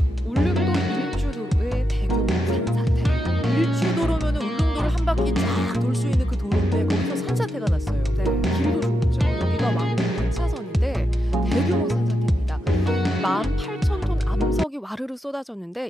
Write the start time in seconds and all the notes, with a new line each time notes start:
Already playing: B1 C#3 D#4 A#4
0.18 closed hi-hat
0.35 F#2 F#3 B3 C#4 D#4 G#4, kick, snare, closed hi-hat
0.55 F#3 B3 C#4 D#4 F#4 A#4, closed hi-hat
0.74 snare, closed hi-hat
0.95 closed hi-hat
1.13 F#1, closed hi-hat
1.33 closed hi-hat
1.51 G#1 B2 F#4, kick, closed hi-hat
1.71 G#1, closed hi-hat
1.90 closed hi-hat
2.09 G#3 B3 D#4 F#4 A#4, closed hi-hat
2.28 F2, snare, closed hi-hat
2.47 G#3 A#3 C#4 F4 A#4, closed hi-hat
2.67 A#2 G#3 C#4, closed hi-hat
2.87 kick, closed hi-hat
3.05 D#4, kick, closed hi-hat
3.25 F2, closed hi-hat
3.44 A#2 C#4, snare, closed hi-hat
3.64 closed hi-hat
3.82 snare, closed hi-hat
4.02 A#1, closed hi-hat
4.21 A#1 F4, closed hi-hat
4.41 A#3, closed hi-hat
4.59 A#1, kick, closed hi-hat
4.79 A#1, closed hi-hat
4.98 closed hi-hat
5.17 F#3 A#3 C#4 F4 G#4, closed hi-hat
5.36 F#2 A#3, snare, closed hi-hat
5.56 F#3 A#3 C#4 F4 G#4, closed hi-hat
5.75 A#2, closed hi-hat
5.95 closed hi-hat
6.13 B1 C#3 D#4 A#4, kick, closed hi-hat
6.33 closed hi-hat
6.51 F#2 F#3 B3 C#4 D#4 G#4, kick, snare, closed hi-hat
6.71 F#3 B3 C#4 D#4 A#4, closed hi-hat
6.90 snare, closed hi-hat
7.10 closed hi-hat
7.29 B2, closed hi-hat
7.49 closed hi-hat
7.67 G#1 B2 F#4, kick, closed hi-hat
7.87 G#1, closed hi-hat
8.05 closed hi-hat
8.25 G#3 B3 D#4 F#4 A#4, closed hi-hat
8.44 F2, snare, closed hi-hat
8.63 G#3 A#3 C#4 F4 A#4, closed hi-hat
8.82 A#2 C#3 G#4, closed hi-hat
9.02 kick, closed hi-hat
9.21 D#4, kick, closed hi-hat
9.41 F2, closed hi-hat
9.59 A#2 G#4, snare, closed hi-hat
9.79 G#4, closed hi-hat
9.98 snare, closed hi-hat
10.18 A#1, closed hi-hat
10.36 A#1 A#2 G#3 F4, closed hi-hat
10.56 closed hi-hat
10.75 A#1, kick, closed hi-hat
10.95 A#1, closed hi-hat
11.13 closed hi-hat
11.32 F#3 A#3 C#4 F4 G#4, closed hi-hat
11.52 F#2, snare, closed hi-hat
11.71 F#3 A#3 C#4 F4 G#4, closed hi-hat
11.90 A#2, closed hi-hat
12.10 closed hi-hat
12.28 B1 C#3 D#4 A#4, kick, closed hi-hat
12.48 closed hi-hat
12.66 F#2 F#3 B3 C#4 D#4 G#4, kick, snare, closed hi-hat
12.86 F#3 B3 C#4 D#4 F#4 A#4, closed hi-hat
13.05 snare, closed hi-hat
13.25 closed hi-hat
13.44 F#1, closed hi-hat
13.64 closed hi-hat
13.82 G#1 B2 F#4, kick, closed hi-hat
14.02 G#1, closed hi-hat
14.21 closed hi-hat
14.40 G#3 B3 D#4 F#4 A#4, closed hi-hat
14.59 F2, snare, closed hi-hat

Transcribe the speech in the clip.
울릉도 일주도로의 대규모 산사태. 일주도로면은 울릉도를 한 바퀴 쫙 돌 수 있는 그 도로인데 거기서 산사태가 났어요. 네, 길도 좁죠. 여기가 왕복 2차선인데 대규모 산사태입니다. 18,000톤 암석이 와르르 쏟아졌는데 네.